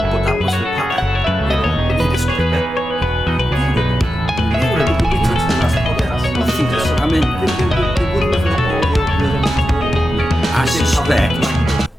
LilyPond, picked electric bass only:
\new Staff \with { instrumentName = "Picked electric bass" } { \clef bass \time 4/4 \key a \lydian \tempo 4 = 121 fis,,8. fis,8 r8. fis,,8 fis,16 cis,8 dis,16 e,,8 | e,,8. e,8 r8. e,,8 e,16 b,,16 cis,8 b,,8 | a,,8. a,8 r8. a,,8 a,16 e,8 e,16 a,,8 | b,,8. b,8 r8. b,,8 b,16 fis,8 fis,16 g,,8 |
fis,,8. fis,8 r8. fis,,8 fis,16 cis,8 cis,16 e,,8 | e,,8. e,8 r8. a,,8 e,8 dis,8 cis,8 | }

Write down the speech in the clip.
But that was the patter. You know, we need a striker. They would have known that. You know. They would have known We, we that, yeah. touched in the last podcast. Yeah. you I think that- some- I mean- they, they, they, they wouldn't have let all the, the other ones go. No. If they I didn't have suspect lined up.